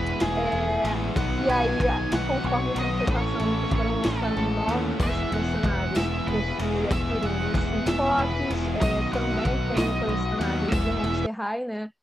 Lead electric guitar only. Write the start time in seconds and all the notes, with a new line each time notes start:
Already playing: B4
0.21 G#4
1.17 F#5
1.50 G#5
1.82 G#5
2.15 F#5
2.47 C#5
2.79 D#5
3.11 C#5
3.75 C#5
4.06 A4
5.03 E5
5.33 F#5
5.66 F#5
5.96 E5
6.27 B4
6.92 E5
7.26 F#5
7.58 F#5
7.89 E5
8.21 B4
8.81 D#5
9.12 F#5
9.38 E5
9.44 F#5
9.75 D#5
10.39 F#5
10.68 E5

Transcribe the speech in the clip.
É, e aí conforme o tempo foi passando, que foram lançando novos colecionáveis, eu fui adquirindo os Funko Pops, é, também tenho colecionáveis de Monster High, né?